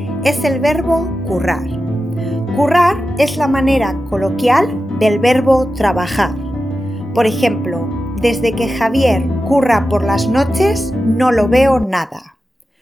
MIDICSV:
0, 0, Header, 1, 3, 480
1, 0, Start_track
1, 0, Key_signature, 0, "major"
1, 0, Tempo, 603015
1, 1015, Time_signature, 4, 2, 24, 8
1, 9422, End_track
2, 0, Start_track
2, 0, Title_t, "Nylon-string guitar"
2, 0, Program_c, 0, 24
2, 53, Note_on_c, 0, 48, 51
2, 53, Note_on_c, 0, 55, 60
2, 56, Note_on_c, 0, 59, 57
2, 61, Note_on_c, 0, 64, 60
2, 254, Note_off_c, 0, 55, 0
2, 257, Note_off_c, 0, 59, 0
2, 258, Note_off_c, 0, 64, 0
2, 282, Note_on_c, 0, 55, 54
2, 285, Note_on_c, 0, 59, 65
2, 290, Note_on_c, 0, 64, 64
2, 510, Note_off_c, 0, 48, 0
2, 535, Note_on_c, 0, 43, 57
2, 610, Note_off_c, 0, 55, 0
2, 612, Note_off_c, 0, 59, 0
2, 613, Note_off_c, 0, 64, 0
2, 660, Note_on_c, 0, 55, 67
2, 664, Note_on_c, 0, 59, 62
2, 667, Note_on_c, 0, 64, 68
2, 979, Note_off_c, 0, 55, 0
2, 982, Note_off_c, 0, 59, 0
2, 982, Note_off_c, 0, 64, 0
2, 991, Note_off_c, 0, 43, 0
2, 1012, Note_on_c, 0, 50, 57
2, 1015, Note_on_c, 0, 53, 52
2, 1018, Note_on_c, 0, 60, 53
2, 1021, Note_on_c, 0, 64, 60
2, 1337, Note_off_c, 0, 53, 0
2, 1338, Note_off_c, 0, 60, 0
2, 1340, Note_off_c, 0, 64, 0
2, 1354, Note_on_c, 0, 53, 54
2, 1358, Note_on_c, 0, 60, 56
2, 1362, Note_on_c, 0, 64, 58
2, 1471, Note_off_c, 0, 50, 0
2, 1489, Note_on_c, 0, 45, 56
2, 1687, Note_off_c, 0, 53, 0
2, 1689, Note_off_c, 0, 60, 0
2, 1690, Note_off_c, 0, 64, 0
2, 1719, Note_on_c, 0, 53, 57
2, 1726, Note_on_c, 0, 64, 58
2, 1727, Note_on_c, 0, 60, 51
2, 1870, Note_off_c, 0, 53, 0
2, 1872, Note_off_c, 0, 60, 0
2, 1873, Note_off_c, 0, 64, 0
2, 1949, Note_off_c, 0, 45, 0
2, 1968, Note_on_c, 0, 55, 59
2, 1970, Note_on_c, 0, 59, 53
2, 1973, Note_on_c, 0, 65, 55
2, 1976, Note_on_c, 0, 69, 56
2, 2198, Note_off_c, 0, 59, 0
2, 2200, Note_off_c, 0, 65, 0
2, 2201, Note_off_c, 0, 69, 0
2, 2310, Note_on_c, 0, 59, 52
2, 2315, Note_on_c, 0, 65, 57
2, 2318, Note_on_c, 0, 69, 64
2, 2429, Note_off_c, 0, 55, 0
2, 2449, Note_on_c, 0, 50, 56
2, 2646, Note_off_c, 0, 59, 0
2, 2647, Note_off_c, 0, 65, 0
2, 2650, Note_off_c, 0, 69, 0
2, 2680, Note_on_c, 0, 59, 56
2, 2684, Note_on_c, 0, 65, 45
2, 2689, Note_on_c, 0, 69, 57
2, 2891, Note_off_c, 0, 59, 0
2, 2893, Note_off_c, 0, 65, 0
2, 2895, Note_off_c, 0, 69, 0
2, 2910, Note_off_c, 0, 50, 0
2, 2931, Note_on_c, 0, 48, 55
2, 2932, Note_on_c, 0, 52, 50
2, 2936, Note_on_c, 0, 59, 53
2, 2940, Note_on_c, 0, 62, 57
2, 3160, Note_off_c, 0, 52, 0
2, 3162, Note_off_c, 0, 59, 0
2, 3165, Note_off_c, 0, 62, 0
2, 3273, Note_on_c, 0, 52, 57
2, 3276, Note_on_c, 0, 59, 53
2, 3282, Note_on_c, 0, 62, 62
2, 3392, Note_off_c, 0, 48, 0
2, 3407, Note_on_c, 0, 43, 54
2, 3608, Note_off_c, 0, 52, 0
2, 3610, Note_off_c, 0, 59, 0
2, 3611, Note_off_c, 0, 62, 0
2, 3636, Note_on_c, 0, 52, 55
2, 3641, Note_on_c, 0, 59, 54
2, 3646, Note_on_c, 0, 62, 69
2, 3790, Note_off_c, 0, 52, 0
2, 3791, Note_off_c, 0, 59, 0
2, 3792, Note_off_c, 0, 62, 0
2, 3869, Note_off_c, 0, 43, 0
2, 3891, Note_on_c, 0, 48, 50
2, 3895, Note_on_c, 0, 52, 56
2, 3897, Note_on_c, 0, 59, 58
2, 3901, Note_on_c, 0, 62, 64
2, 4219, Note_off_c, 0, 52, 0
2, 4220, Note_off_c, 0, 59, 0
2, 4221, Note_off_c, 0, 62, 0
2, 4237, Note_on_c, 0, 52, 54
2, 4239, Note_on_c, 0, 59, 52
2, 4244, Note_on_c, 0, 62, 57
2, 4352, Note_off_c, 0, 48, 0
2, 4374, Note_on_c, 0, 43, 56
2, 4570, Note_off_c, 0, 52, 0
2, 4572, Note_off_c, 0, 59, 0
2, 4573, Note_off_c, 0, 62, 0
2, 4608, Note_on_c, 0, 52, 50
2, 4612, Note_on_c, 0, 59, 49
2, 4615, Note_on_c, 0, 62, 61
2, 4755, Note_off_c, 0, 52, 0
2, 4756, Note_off_c, 0, 59, 0
2, 4759, Note_off_c, 0, 62, 0
2, 4833, Note_off_c, 0, 43, 0
2, 4855, Note_on_c, 0, 48, 49
2, 4858, Note_on_c, 0, 52, 50
2, 4862, Note_on_c, 0, 62, 57
2, 4864, Note_on_c, 0, 59, 51
2, 5180, Note_off_c, 0, 52, 0
2, 5181, Note_off_c, 0, 59, 0
2, 5182, Note_off_c, 0, 62, 0
2, 5197, Note_on_c, 0, 52, 51
2, 5200, Note_on_c, 0, 59, 50
2, 5205, Note_on_c, 0, 62, 67
2, 5314, Note_off_c, 0, 48, 0
2, 5337, Note_on_c, 0, 43, 55
2, 5530, Note_off_c, 0, 52, 0
2, 5532, Note_off_c, 0, 59, 0
2, 5533, Note_off_c, 0, 62, 0
2, 5567, Note_on_c, 0, 52, 48
2, 5572, Note_on_c, 0, 59, 47
2, 5577, Note_on_c, 0, 62, 54
2, 5775, Note_off_c, 0, 52, 0
2, 5778, Note_off_c, 0, 59, 0
2, 5779, Note_off_c, 0, 62, 0
2, 5794, Note_off_c, 0, 43, 0
2, 5812, Note_on_c, 0, 48, 55
2, 5814, Note_on_c, 0, 52, 61
2, 5816, Note_on_c, 0, 59, 63
2, 5821, Note_on_c, 0, 62, 59
2, 6137, Note_off_c, 0, 52, 0
2, 6140, Note_off_c, 0, 59, 0
2, 6141, Note_off_c, 0, 62, 0
2, 6163, Note_on_c, 0, 52, 56
2, 6167, Note_on_c, 0, 59, 50
2, 6168, Note_on_c, 0, 62, 58
2, 6271, Note_off_c, 0, 48, 0
2, 6295, Note_on_c, 0, 43, 56
2, 6492, Note_off_c, 0, 52, 0
2, 6493, Note_off_c, 0, 59, 0
2, 6495, Note_off_c, 0, 62, 0
2, 6527, Note_on_c, 0, 52, 55
2, 6531, Note_on_c, 0, 59, 50
2, 6535, Note_on_c, 0, 62, 64
2, 6734, Note_off_c, 0, 52, 0
2, 6736, Note_off_c, 0, 59, 0
2, 6738, Note_off_c, 0, 62, 0
2, 6752, Note_off_c, 0, 43, 0
2, 6782, Note_on_c, 0, 45, 55
2, 6783, Note_on_c, 0, 55, 57
2, 6787, Note_on_c, 0, 60, 59
2, 6791, Note_on_c, 0, 64, 51
2, 7101, Note_off_c, 0, 55, 0
2, 7103, Note_off_c, 0, 60, 0
2, 7105, Note_off_c, 0, 64, 0
2, 7126, Note_on_c, 0, 55, 64
2, 7130, Note_on_c, 0, 60, 65
2, 7132, Note_on_c, 0, 64, 65
2, 7235, Note_off_c, 0, 45, 0
2, 7266, Note_on_c, 0, 52, 56
2, 7333, Note_off_c, 0, 55, 0
2, 7334, Note_off_c, 0, 60, 0
2, 7336, Note_off_c, 0, 64, 0
2, 7392, Note_on_c, 0, 55, 64
2, 7396, Note_on_c, 0, 60, 53
2, 7397, Note_on_c, 0, 64, 64
2, 7466, Note_off_c, 0, 55, 0
2, 7467, Note_off_c, 0, 60, 0
2, 7468, Note_off_c, 0, 64, 0
2, 7495, Note_on_c, 0, 55, 60
2, 7499, Note_on_c, 0, 60, 57
2, 7503, Note_on_c, 0, 64, 59
2, 7717, Note_off_c, 0, 52, 0
2, 7739, Note_on_c, 0, 45, 58
2, 7936, Note_off_c, 0, 55, 0
2, 7938, Note_off_c, 0, 60, 0
2, 7939, Note_off_c, 0, 64, 0
2, 7969, Note_on_c, 0, 55, 57
2, 7974, Note_on_c, 0, 60, 63
2, 7976, Note_on_c, 0, 64, 71
2, 8192, Note_off_c, 0, 45, 0
2, 8197, Note_off_c, 0, 55, 0
2, 8198, Note_off_c, 0, 60, 0
2, 8200, Note_off_c, 0, 64, 0
2, 8217, Note_on_c, 0, 52, 55
2, 8344, Note_on_c, 0, 55, 62
2, 8347, Note_on_c, 0, 60, 59
2, 8351, Note_on_c, 0, 64, 81
2, 8659, Note_off_c, 0, 55, 0
2, 8660, Note_off_c, 0, 60, 0
2, 8663, Note_off_c, 0, 64, 0
2, 8670, Note_off_c, 0, 52, 0
2, 8693, Note_on_c, 0, 43, 57
2, 8694, Note_on_c, 0, 53, 56
2, 8697, Note_on_c, 0, 58, 58
2, 8699, Note_on_c, 0, 62, 61
2, 9013, Note_off_c, 0, 53, 0
2, 9014, Note_off_c, 0, 58, 0
2, 9016, Note_off_c, 0, 62, 0
2, 9033, Note_on_c, 0, 53, 69
2, 9037, Note_on_c, 0, 58, 63
2, 9039, Note_on_c, 0, 62, 62
2, 9147, Note_off_c, 0, 43, 0
2, 9171, Note_on_c, 0, 50, 57
2, 9362, Note_off_c, 0, 53, 0
2, 9363, Note_off_c, 0, 58, 0
2, 9365, Note_off_c, 0, 62, 0
2, 9422, Note_off_c, 0, 50, 0
2, 9422, End_track
3, 0, Start_track
3, 0, Title_t, "Tine electric piano"
3, 0, Program_c, 1, 4
3, 0, Note_on_c, 1, 43, 89
3, 333, Note_off_c, 1, 43, 0
3, 399, Note_on_c, 1, 43, 79
3, 507, Note_off_c, 1, 43, 0
3, 535, Note_on_c, 1, 36, 82
3, 841, Note_off_c, 1, 36, 0
3, 878, Note_on_c, 1, 43, 77
3, 1007, Note_off_c, 1, 43, 0
3, 1015, Note_on_c, 1, 38, 79
3, 1322, Note_off_c, 1, 38, 0
3, 1358, Note_on_c, 1, 45, 64
3, 1468, Note_off_c, 1, 45, 0
3, 1495, Note_on_c, 1, 45, 80
3, 1802, Note_off_c, 1, 45, 0
3, 1838, Note_on_c, 1, 45, 78
3, 1948, Note_off_c, 1, 45, 0
3, 1974, Note_on_c, 1, 43, 95
3, 2282, Note_off_c, 1, 43, 0
3, 2321, Note_on_c, 1, 38, 77
3, 2430, Note_off_c, 1, 38, 0
3, 2458, Note_on_c, 1, 43, 76
3, 2764, Note_off_c, 1, 43, 0
3, 2803, Note_on_c, 1, 37, 69
3, 2931, Note_off_c, 1, 37, 0
3, 2939, Note_on_c, 1, 36, 89
3, 3245, Note_off_c, 1, 36, 0
3, 3280, Note_on_c, 1, 43, 75
3, 3390, Note_off_c, 1, 43, 0
3, 3416, Note_on_c, 1, 43, 87
3, 3724, Note_off_c, 1, 43, 0
3, 3760, Note_on_c, 1, 43, 85
3, 4176, Note_off_c, 1, 43, 0
3, 4240, Note_on_c, 1, 43, 76
3, 4350, Note_off_c, 1, 43, 0
3, 4375, Note_on_c, 1, 36, 76
3, 4683, Note_off_c, 1, 36, 0
3, 4720, Note_on_c, 1, 43, 74
3, 4850, Note_off_c, 1, 43, 0
3, 4858, Note_on_c, 1, 36, 84
3, 5165, Note_off_c, 1, 36, 0
3, 5199, Note_on_c, 1, 43, 72
3, 5310, Note_off_c, 1, 43, 0
3, 5338, Note_on_c, 1, 43, 75
3, 5645, Note_off_c, 1, 43, 0
3, 5684, Note_on_c, 1, 43, 84
3, 6098, Note_off_c, 1, 43, 0
3, 6159, Note_on_c, 1, 43, 72
3, 6270, Note_off_c, 1, 43, 0
3, 6301, Note_on_c, 1, 36, 74
3, 6606, Note_off_c, 1, 36, 0
3, 6642, Note_on_c, 1, 35, 82
3, 6751, Note_off_c, 1, 35, 0
3, 6780, Note_on_c, 1, 33, 80
3, 6983, Note_off_c, 1, 33, 0
3, 7122, Note_on_c, 1, 40, 82
3, 7230, Note_off_c, 1, 40, 0
3, 7256, Note_on_c, 1, 40, 91
3, 7460, Note_off_c, 1, 40, 0
3, 7738, Note_on_c, 1, 40, 95
3, 8042, Note_off_c, 1, 40, 0
3, 8079, Note_on_c, 1, 45, 89
3, 8188, Note_off_c, 1, 45, 0
3, 8216, Note_on_c, 1, 40, 91
3, 8520, Note_off_c, 1, 40, 0
3, 8555, Note_on_c, 1, 33, 84
3, 8664, Note_off_c, 1, 33, 0
3, 8693, Note_on_c, 1, 43, 92
3, 8896, Note_off_c, 1, 43, 0
3, 9033, Note_on_c, 1, 38, 82
3, 9142, Note_off_c, 1, 38, 0
3, 9168, Note_on_c, 1, 38, 78
3, 9372, Note_off_c, 1, 38, 0
3, 9422, End_track
0, 0, End_of_file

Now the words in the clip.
Es el verbo currar. Currar es la manera coloquial del verbo trabajar. Por ejemplo, desde que Javier curra por las noches no lo veo nada.